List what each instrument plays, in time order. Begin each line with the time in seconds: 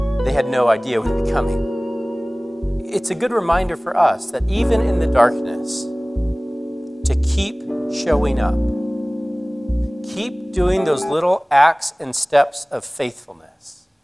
Already playing: tine electric piano A3 E4 F#4 C#5 G#5, soft synth lead C#5
0.00 analog synth bass G#1
0.19 soft synth lead B4
1.03 analog synth bass F#1, tine electric piano A#3 E4 F#4, soft synth lead A#4
1.08 tine electric piano G4 C#5
2.63 analog synth bass F#1
3.52 analog synth bass E1
4.40 analog synth bass A#1
4.56 analog synth bass B1, tine electric piano B3 D4 F#4
4.61 tine electric piano A4 C#5
6.16 analog synth bass A1
7.04 analog synth bass C#2
7.67 tine electric piano B3 D4 F#4 A4 D5
8.09 analog synth bass A#1, tine electric piano A#3 D4 F4
8.14 tine electric piano G#3 C5
9.69 analog synth bass A#1
10.57 analog synth bass G#1
10.77 soft synth lead G4, tine electric piano E5
11.02 tine electric piano G#5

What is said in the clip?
they had no idea would be coming. It's a good reminder for us that even in the darkness, to keep showing up, keep doing those little acts and steps of faithfulness.